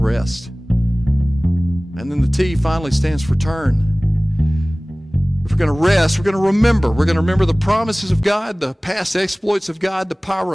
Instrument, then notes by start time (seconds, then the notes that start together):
fingered electric bass
Already playing: B1
0.70 A#1
1.07 C#2
1.44 F2
2.18 C#2
2.55 A#1
2.92 C#2
3.29 F#1
3.66 G#1
4.02 G#1
4.39 D#2
5.14 F#1
5.50 G#1
5.87 G#1
6.62 C#2
6.98 F2
7.35 G#1
8.10 G#1